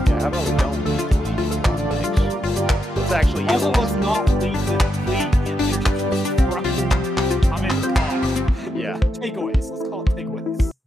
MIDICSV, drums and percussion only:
0, 0, Header, 1, 2, 480
1, 0, Start_track
1, 0, Tempo, 526316
1, 62, Time_signature, 4, 2, 24, 8
1, 9771, End_track
2, 0, Start_track
2, 0, Title_t, "Drums"
2, 55, Note_on_c, 9, 69, 62
2, 60, Note_on_c, 9, 42, 73
2, 61, Note_on_c, 9, 36, 118
2, 146, Note_off_c, 9, 69, 0
2, 151, Note_off_c, 9, 42, 0
2, 152, Note_off_c, 9, 36, 0
2, 179, Note_on_c, 9, 42, 59
2, 185, Note_on_c, 9, 69, 52
2, 270, Note_off_c, 9, 42, 0
2, 276, Note_off_c, 9, 69, 0
2, 302, Note_on_c, 9, 46, 113
2, 393, Note_off_c, 9, 46, 0
2, 418, Note_on_c, 9, 69, 75
2, 426, Note_on_c, 9, 42, 53
2, 510, Note_off_c, 9, 69, 0
2, 517, Note_off_c, 9, 42, 0
2, 535, Note_on_c, 9, 36, 127
2, 539, Note_on_c, 9, 69, 68
2, 542, Note_on_c, 9, 39, 110
2, 545, Note_on_c, 9, 42, 69
2, 626, Note_off_c, 9, 36, 0
2, 631, Note_off_c, 9, 69, 0
2, 633, Note_off_c, 9, 39, 0
2, 636, Note_off_c, 9, 42, 0
2, 660, Note_on_c, 9, 69, 51
2, 668, Note_on_c, 9, 42, 57
2, 751, Note_off_c, 9, 69, 0
2, 759, Note_off_c, 9, 42, 0
2, 784, Note_on_c, 9, 46, 99
2, 875, Note_off_c, 9, 46, 0
2, 903, Note_on_c, 9, 69, 79
2, 904, Note_on_c, 9, 42, 55
2, 994, Note_off_c, 9, 69, 0
2, 995, Note_off_c, 9, 42, 0
2, 1017, Note_on_c, 9, 36, 115
2, 1020, Note_on_c, 9, 69, 72
2, 1026, Note_on_c, 9, 42, 72
2, 1108, Note_off_c, 9, 36, 0
2, 1112, Note_off_c, 9, 69, 0
2, 1117, Note_off_c, 9, 42, 0
2, 1142, Note_on_c, 9, 69, 49
2, 1143, Note_on_c, 9, 42, 55
2, 1233, Note_off_c, 9, 69, 0
2, 1234, Note_off_c, 9, 42, 0
2, 1257, Note_on_c, 9, 46, 99
2, 1348, Note_off_c, 9, 46, 0
2, 1384, Note_on_c, 9, 42, 54
2, 1384, Note_on_c, 9, 69, 74
2, 1475, Note_off_c, 9, 42, 0
2, 1475, Note_off_c, 9, 69, 0
2, 1497, Note_on_c, 9, 42, 73
2, 1502, Note_on_c, 9, 69, 59
2, 1503, Note_on_c, 9, 39, 106
2, 1508, Note_on_c, 9, 36, 117
2, 1588, Note_off_c, 9, 42, 0
2, 1593, Note_off_c, 9, 69, 0
2, 1594, Note_off_c, 9, 39, 0
2, 1599, Note_off_c, 9, 36, 0
2, 1615, Note_on_c, 9, 69, 50
2, 1623, Note_on_c, 9, 42, 61
2, 1706, Note_off_c, 9, 69, 0
2, 1714, Note_off_c, 9, 42, 0
2, 1740, Note_on_c, 9, 46, 93
2, 1831, Note_off_c, 9, 46, 0
2, 1855, Note_on_c, 9, 42, 57
2, 1862, Note_on_c, 9, 69, 71
2, 1946, Note_off_c, 9, 42, 0
2, 1953, Note_off_c, 9, 69, 0
2, 1976, Note_on_c, 9, 69, 63
2, 1977, Note_on_c, 9, 42, 81
2, 1980, Note_on_c, 9, 36, 107
2, 2067, Note_off_c, 9, 69, 0
2, 2068, Note_off_c, 9, 42, 0
2, 2072, Note_off_c, 9, 36, 0
2, 2097, Note_on_c, 9, 42, 57
2, 2101, Note_on_c, 9, 69, 53
2, 2188, Note_off_c, 9, 42, 0
2, 2192, Note_off_c, 9, 69, 0
2, 2221, Note_on_c, 9, 46, 103
2, 2312, Note_off_c, 9, 46, 0
2, 2336, Note_on_c, 9, 42, 62
2, 2338, Note_on_c, 9, 69, 78
2, 2427, Note_off_c, 9, 42, 0
2, 2429, Note_off_c, 9, 69, 0
2, 2457, Note_on_c, 9, 39, 114
2, 2460, Note_on_c, 9, 69, 66
2, 2461, Note_on_c, 9, 36, 117
2, 2462, Note_on_c, 9, 42, 77
2, 2548, Note_off_c, 9, 39, 0
2, 2551, Note_off_c, 9, 69, 0
2, 2552, Note_off_c, 9, 36, 0
2, 2554, Note_off_c, 9, 42, 0
2, 2579, Note_on_c, 9, 42, 52
2, 2579, Note_on_c, 9, 69, 46
2, 2670, Note_off_c, 9, 42, 0
2, 2670, Note_off_c, 9, 69, 0
2, 2699, Note_on_c, 9, 46, 95
2, 2790, Note_off_c, 9, 46, 0
2, 2824, Note_on_c, 9, 69, 72
2, 2830, Note_on_c, 9, 42, 49
2, 2915, Note_off_c, 9, 69, 0
2, 2921, Note_off_c, 9, 42, 0
2, 2939, Note_on_c, 9, 42, 81
2, 2944, Note_on_c, 9, 36, 113
2, 2944, Note_on_c, 9, 69, 72
2, 3030, Note_off_c, 9, 42, 0
2, 3035, Note_off_c, 9, 36, 0
2, 3035, Note_off_c, 9, 69, 0
2, 3059, Note_on_c, 9, 69, 47
2, 3066, Note_on_c, 9, 42, 56
2, 3150, Note_off_c, 9, 69, 0
2, 3157, Note_off_c, 9, 42, 0
2, 3183, Note_on_c, 9, 46, 110
2, 3184, Note_on_c, 9, 39, 56
2, 3274, Note_off_c, 9, 46, 0
2, 3275, Note_off_c, 9, 39, 0
2, 3299, Note_on_c, 9, 69, 85
2, 3302, Note_on_c, 9, 42, 58
2, 3390, Note_off_c, 9, 69, 0
2, 3393, Note_off_c, 9, 42, 0
2, 3418, Note_on_c, 9, 36, 126
2, 3418, Note_on_c, 9, 39, 121
2, 3419, Note_on_c, 9, 69, 66
2, 3422, Note_on_c, 9, 42, 83
2, 3509, Note_off_c, 9, 36, 0
2, 3509, Note_off_c, 9, 39, 0
2, 3510, Note_off_c, 9, 69, 0
2, 3513, Note_off_c, 9, 42, 0
2, 3536, Note_on_c, 9, 69, 51
2, 3538, Note_on_c, 9, 42, 61
2, 3627, Note_off_c, 9, 69, 0
2, 3629, Note_off_c, 9, 42, 0
2, 3665, Note_on_c, 9, 46, 90
2, 3756, Note_off_c, 9, 46, 0
2, 3776, Note_on_c, 9, 42, 61
2, 3778, Note_on_c, 9, 69, 75
2, 3868, Note_off_c, 9, 42, 0
2, 3870, Note_off_c, 9, 69, 0
2, 3895, Note_on_c, 9, 69, 65
2, 3896, Note_on_c, 9, 36, 112
2, 3904, Note_on_c, 9, 42, 87
2, 3986, Note_off_c, 9, 69, 0
2, 3987, Note_off_c, 9, 36, 0
2, 3995, Note_off_c, 9, 42, 0
2, 4017, Note_on_c, 9, 69, 54
2, 4021, Note_on_c, 9, 42, 55
2, 4108, Note_off_c, 9, 69, 0
2, 4112, Note_off_c, 9, 42, 0
2, 4144, Note_on_c, 9, 46, 109
2, 4235, Note_off_c, 9, 46, 0
2, 4259, Note_on_c, 9, 42, 57
2, 4259, Note_on_c, 9, 69, 76
2, 4350, Note_off_c, 9, 42, 0
2, 4350, Note_off_c, 9, 69, 0
2, 4379, Note_on_c, 9, 42, 78
2, 4380, Note_on_c, 9, 69, 61
2, 4381, Note_on_c, 9, 36, 115
2, 4381, Note_on_c, 9, 39, 110
2, 4470, Note_off_c, 9, 42, 0
2, 4471, Note_off_c, 9, 69, 0
2, 4472, Note_off_c, 9, 36, 0
2, 4472, Note_off_c, 9, 39, 0
2, 4502, Note_on_c, 9, 42, 52
2, 4502, Note_on_c, 9, 69, 47
2, 4593, Note_off_c, 9, 42, 0
2, 4594, Note_off_c, 9, 69, 0
2, 4623, Note_on_c, 9, 46, 104
2, 4714, Note_off_c, 9, 46, 0
2, 4743, Note_on_c, 9, 42, 56
2, 4743, Note_on_c, 9, 69, 76
2, 4834, Note_off_c, 9, 42, 0
2, 4835, Note_off_c, 9, 69, 0
2, 4858, Note_on_c, 9, 42, 82
2, 4861, Note_on_c, 9, 36, 127
2, 4863, Note_on_c, 9, 69, 64
2, 4949, Note_off_c, 9, 42, 0
2, 4952, Note_off_c, 9, 36, 0
2, 4955, Note_off_c, 9, 69, 0
2, 4977, Note_on_c, 9, 69, 47
2, 4982, Note_on_c, 9, 42, 59
2, 5068, Note_off_c, 9, 69, 0
2, 5073, Note_off_c, 9, 42, 0
2, 5100, Note_on_c, 9, 46, 117
2, 5191, Note_off_c, 9, 46, 0
2, 5217, Note_on_c, 9, 42, 57
2, 5226, Note_on_c, 9, 69, 83
2, 5308, Note_off_c, 9, 42, 0
2, 5317, Note_off_c, 9, 69, 0
2, 5343, Note_on_c, 9, 39, 100
2, 5346, Note_on_c, 9, 69, 70
2, 5347, Note_on_c, 9, 36, 111
2, 5349, Note_on_c, 9, 42, 81
2, 5434, Note_off_c, 9, 39, 0
2, 5437, Note_off_c, 9, 69, 0
2, 5438, Note_off_c, 9, 36, 0
2, 5440, Note_off_c, 9, 42, 0
2, 5462, Note_on_c, 9, 42, 61
2, 5463, Note_on_c, 9, 69, 52
2, 5553, Note_off_c, 9, 42, 0
2, 5554, Note_off_c, 9, 69, 0
2, 5579, Note_on_c, 9, 46, 94
2, 5671, Note_off_c, 9, 46, 0
2, 5700, Note_on_c, 9, 69, 83
2, 5705, Note_on_c, 9, 42, 61
2, 5791, Note_off_c, 9, 69, 0
2, 5796, Note_off_c, 9, 42, 0
2, 5820, Note_on_c, 9, 42, 76
2, 5820, Note_on_c, 9, 69, 72
2, 5822, Note_on_c, 9, 36, 110
2, 5911, Note_off_c, 9, 42, 0
2, 5912, Note_off_c, 9, 69, 0
2, 5914, Note_off_c, 9, 36, 0
2, 5937, Note_on_c, 9, 42, 60
2, 5942, Note_on_c, 9, 69, 48
2, 6028, Note_off_c, 9, 42, 0
2, 6033, Note_off_c, 9, 69, 0
2, 6059, Note_on_c, 9, 46, 116
2, 6150, Note_off_c, 9, 46, 0
2, 6180, Note_on_c, 9, 42, 64
2, 6184, Note_on_c, 9, 69, 71
2, 6271, Note_off_c, 9, 42, 0
2, 6275, Note_off_c, 9, 69, 0
2, 6297, Note_on_c, 9, 42, 72
2, 6302, Note_on_c, 9, 36, 109
2, 6304, Note_on_c, 9, 69, 64
2, 6308, Note_on_c, 9, 39, 120
2, 6388, Note_off_c, 9, 42, 0
2, 6393, Note_off_c, 9, 36, 0
2, 6395, Note_off_c, 9, 69, 0
2, 6399, Note_off_c, 9, 39, 0
2, 6420, Note_on_c, 9, 42, 52
2, 6423, Note_on_c, 9, 69, 53
2, 6511, Note_off_c, 9, 42, 0
2, 6514, Note_off_c, 9, 69, 0
2, 6544, Note_on_c, 9, 39, 67
2, 6546, Note_on_c, 9, 46, 95
2, 6635, Note_off_c, 9, 39, 0
2, 6637, Note_off_c, 9, 46, 0
2, 6663, Note_on_c, 9, 69, 72
2, 6666, Note_on_c, 9, 42, 53
2, 6755, Note_off_c, 9, 69, 0
2, 6757, Note_off_c, 9, 42, 0
2, 6773, Note_on_c, 9, 36, 124
2, 6779, Note_on_c, 9, 42, 87
2, 6780, Note_on_c, 9, 69, 72
2, 6864, Note_off_c, 9, 36, 0
2, 6870, Note_off_c, 9, 42, 0
2, 6872, Note_off_c, 9, 69, 0
2, 6901, Note_on_c, 9, 69, 49
2, 6905, Note_on_c, 9, 42, 55
2, 6992, Note_off_c, 9, 69, 0
2, 6996, Note_off_c, 9, 42, 0
2, 7023, Note_on_c, 9, 39, 58
2, 7026, Note_on_c, 9, 46, 98
2, 7114, Note_off_c, 9, 39, 0
2, 7117, Note_off_c, 9, 46, 0
2, 7132, Note_on_c, 9, 42, 56
2, 7140, Note_on_c, 9, 69, 72
2, 7223, Note_off_c, 9, 42, 0
2, 7232, Note_off_c, 9, 69, 0
2, 7257, Note_on_c, 9, 69, 56
2, 7258, Note_on_c, 9, 36, 119
2, 7261, Note_on_c, 9, 42, 78
2, 7263, Note_on_c, 9, 39, 123
2, 7349, Note_off_c, 9, 69, 0
2, 7350, Note_off_c, 9, 36, 0
2, 7353, Note_off_c, 9, 42, 0
2, 7354, Note_off_c, 9, 39, 0
2, 7384, Note_on_c, 9, 69, 45
2, 7388, Note_on_c, 9, 42, 56
2, 7475, Note_off_c, 9, 69, 0
2, 7479, Note_off_c, 9, 42, 0
2, 7501, Note_on_c, 9, 46, 100
2, 7592, Note_off_c, 9, 46, 0
2, 7620, Note_on_c, 9, 42, 57
2, 7623, Note_on_c, 9, 69, 74
2, 7711, Note_off_c, 9, 42, 0
2, 7714, Note_off_c, 9, 69, 0
2, 7735, Note_on_c, 9, 36, 94
2, 7739, Note_on_c, 9, 42, 77
2, 7827, Note_off_c, 9, 36, 0
2, 7830, Note_off_c, 9, 42, 0
2, 7861, Note_on_c, 9, 42, 51
2, 7952, Note_off_c, 9, 42, 0
2, 7990, Note_on_c, 9, 42, 85
2, 8081, Note_off_c, 9, 42, 0
2, 8109, Note_on_c, 9, 42, 47
2, 8200, Note_off_c, 9, 42, 0
2, 8226, Note_on_c, 9, 36, 114
2, 8317, Note_off_c, 9, 36, 0
2, 8347, Note_on_c, 9, 42, 50
2, 8438, Note_off_c, 9, 42, 0
2, 8464, Note_on_c, 9, 42, 100
2, 8555, Note_off_c, 9, 42, 0
2, 8582, Note_on_c, 9, 42, 50
2, 8673, Note_off_c, 9, 42, 0
2, 8704, Note_on_c, 9, 36, 111
2, 8704, Note_on_c, 9, 42, 70
2, 8795, Note_off_c, 9, 36, 0
2, 8795, Note_off_c, 9, 42, 0
2, 8826, Note_on_c, 9, 42, 51
2, 8918, Note_off_c, 9, 42, 0
2, 8941, Note_on_c, 9, 42, 84
2, 9032, Note_off_c, 9, 42, 0
2, 9064, Note_on_c, 9, 42, 52
2, 9155, Note_off_c, 9, 42, 0
2, 9181, Note_on_c, 9, 36, 101
2, 9272, Note_off_c, 9, 36, 0
2, 9302, Note_on_c, 9, 42, 55
2, 9393, Note_off_c, 9, 42, 0
2, 9416, Note_on_c, 9, 42, 81
2, 9507, Note_off_c, 9, 42, 0
2, 9543, Note_on_c, 9, 42, 57
2, 9634, Note_off_c, 9, 42, 0
2, 9665, Note_on_c, 9, 36, 100
2, 9757, Note_off_c, 9, 36, 0
2, 9771, End_track
0, 0, End_of_file